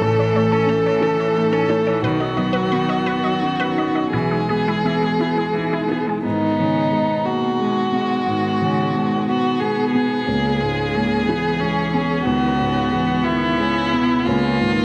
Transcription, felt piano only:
Already playing: E4
0.01 A1
0.34 A3
0.66 C#4
1.00 E4
1.36 D#4
1.69 E4
2.02 B1
2.38 F#3
2.72 B3
3.08 D#4
3.42 C#4
3.77 D#4
4.13 B1
4.49 G#3
4.84 B3
5.20 E4
5.57 D#4
5.90 E4
6.25 G#2
6.59 D#3
6.92 G#3
7.26 F#4
7.60 G#3
7.92 B3
8.27 G#2
8.62 D#3
8.96 G#3
9.29 F#4
9.62 G#3
9.94 B3
10.28 C#2
10.61 G#2
10.95 G#3
11.29 E4
11.62 G#3
11.94 B3
12.26 C#2
12.60 G#2
12.92 G#3
13.25 E5
13.59 G#3
13.93 B3
14.28 C#2
14.60 G#2

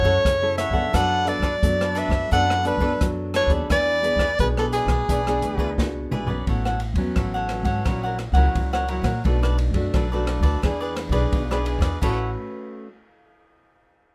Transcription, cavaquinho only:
0.04 E4 A4 C#5 F#5
0.58 E4 A4 C#5 F#5
0.73 A4 C#5 F#5
0.93 D4 A4 B4 D5
1.26 D4 A4 B4 D5
1.43 D4 A4 B4 D5
1.80 A4 B4 D5
1.95 D4 A4 B4 D5
2.10 A4 B4 D5
2.31 D4 A4 B4 D5
2.64 D4 A4 B4 D5
2.80 D4 A4 B4 D5
3.34 D4 A4 B4 D5
3.49 A4 B4 D5
3.70 E4 G#4 B4 D5
4.03 E4 G#4 B4 D5
4.20 E4 G#4 B4 D5
4.58 G#4 B4 D5
4.72 E4 G#4 B4 D5
4.89 G#4 B4 D5
5.10 E4 G#4 B4 D5
5.42 E4 G#4 B4 D5
5.59 E4 G#4 B4 D5
6.12 E4 G#4 B4 D5
6.28 G#4 B4 D5
6.47 E4 A4 C#5 F#5
6.65 A4 C#5 F#5
6.81 muted cavaquinho stroke
7.16 E4 A4 C#5 F#5
7.34 A4 C#5 F#5
7.65 A4 C#5 F#5
7.85 E4 A#4 C#5 F#5
8.03 A#4 C#5 F#5
8.18 muted cavaquinho stroke
8.34 A#4 C#5 F#5
8.73 A#4 C#5 F#5
8.88 E4 A#4 C#5 F#5
9.04 A#4 C#5 F#5
9.24 D4 A4 B4 D5
9.43 A4 B4 D5
9.58 muted cavaquinho stroke
9.94 D4 A4 B4 D5
10.12 A4 B4 D5
10.43 A4 B4 D5
10.62 E4 G#4 B4 D5
10.81 G#4 B4 D5
10.96 muted cavaquinho stroke
11.12 G#4 B4 D5
11.51 G#4 B4 D5
11.65 E4 G#4 B4 D5
11.81 G#4 B4 D5
12.02 E4 A4 C#5 F#5

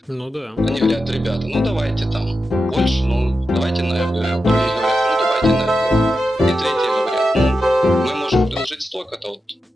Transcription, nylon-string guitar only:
0.57 E3 A3 C4 E4
0.81 E3 A3 C4 E4
1.54 E3 A3 C4 E4
2.50 F3 G3 C4 G4
2.76 F3 G3 C4 G4
3.49 F3 G3 C4 G4
4.45 E3 A3 C4 E4
5.42 E3 A3 C4 E4
5.90 E3 A3 C4 E4
6.40 F3 G3 C4 G4
7.35 F3 G3 C4 G4
7.83 F3 G3 C4 G4
8.32 B2 D#3 A3 B3 F#4

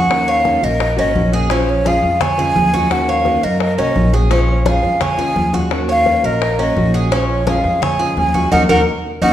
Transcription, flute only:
Already playing: F#5
0.29 F5
0.64 D#5
0.99 D#5
1.52 C5
1.70 C#5
1.87 F5
2.22 G#5
2.92 F#5
3.10 F5
3.44 D#5
3.62 D#5
3.79 D#5
4.33 C5
4.50 C#5
4.67 F5
5.02 G#5
5.91 F5
6.26 D#5
6.60 D#5
7.13 C5
7.30 C#5
7.48 F5
7.83 G#5
8.18 G#5
8.52 F#5
8.70 F#5
9.23 F#5

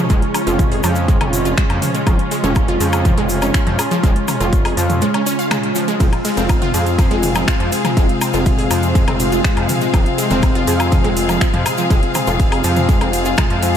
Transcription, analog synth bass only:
0.10 F1
0.47 F1
0.84 F2
1.21 F1
1.70 F2
2.07 F1
2.44 F1
2.80 F2
3.17 F1
3.67 F2
4.03 F1
4.40 F1
4.77 F2
6.00 F1
6.37 F1
6.74 F2
7.11 F1
7.60 F2
7.97 F1
8.34 F1
8.71 F2
9.08 F1
9.57 F2
9.94 F1
10.31 F1
10.67 F2
11.04 F1
11.54 F2
11.90 F1
12.27 F1
12.64 F2
13.01 F1
13.50 F2

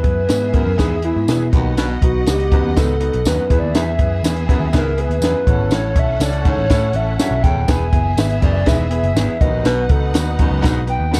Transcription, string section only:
Already playing: B3 G#4 E5
1.53 B3 D#5 F#5
3.49 B3 G#4 E5
5.47 C#4 A4 F#5
7.68 B3 G#4 E5
9.41 D#4 B4 F#5

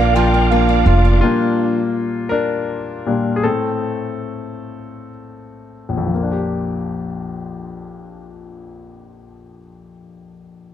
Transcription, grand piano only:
Already playing: A#3 F4
0.16 F4
0.52 A#3
0.87 F4
1.21 A#2 G3 A#3 D4 F4
2.29 D4 A#4
3.06 A#2 G3 D4
3.36 G#4
3.43 A2 A3 C4 A4
5.89 A#1
5.97 F2
6.06 F3
6.14 A#3
6.23 D4
6.32 G4

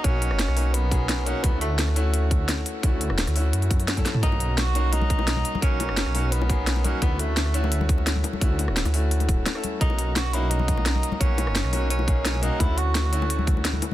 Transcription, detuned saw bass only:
0.04 B1
0.31 F#1
0.48 B1
1.44 D2
2.83 D2
3.10 D1
3.27 D2
3.53 F#2
4.23 B1
5.62 B1
5.89 F#1
6.06 B1
7.02 D2
8.41 D2
8.68 D1
8.85 D2
9.29 D1
9.81 B1
11.21 B1
11.47 F#1
11.64 B1
12.60 D2

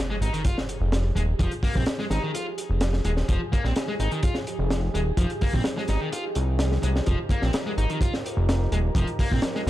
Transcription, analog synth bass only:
0.21 G#1
0.81 F1
1.16 D#1
1.39 F1
1.76 A#1
2.10 G#1
2.70 F1
3.05 D#1
3.29 F1
3.64 A#1
4.00 G#1
4.59 F1
4.94 D#1
5.17 F1
5.53 A#1
5.89 G#1
6.36 C2
6.83 C2
7.07 F1
7.43 A#1
7.77 G#1
8.37 F1
8.72 D#1
8.95 F1
9.32 A#1

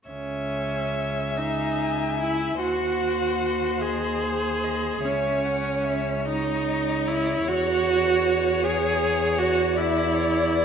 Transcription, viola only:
0.08 C#4
1.37 D#4
2.20 E4
2.61 F#4
3.81 G#4
5.04 C#4
6.27 D#4
7.07 E4
7.48 F#4
8.64 G#4
9.39 F#4
9.78 E4

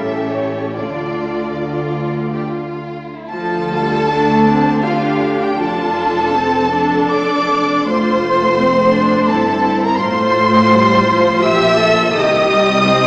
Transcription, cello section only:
Already playing: A2
0.79 D3
3.32 D3
5.58 F2
7.88 F2
9.30 G2
10.02 A2
11.44 A#2
12.14 C3

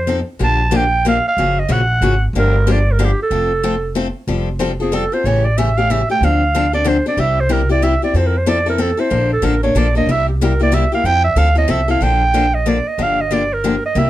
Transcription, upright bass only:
Already playing: F2
0.40 A#1
1.37 F#1
1.69 A#1
2.01 G#1
2.33 G1
3.31 F1
4.27 F1
5.24 A1
6.21 D2
7.17 C2
8.14 F2
9.11 A#1
9.42 A1
9.75 A#1
10.06 C2
11.04 F2
11.36 D2
11.68 C2
12.01 A#1
12.98 G1
13.95 C2

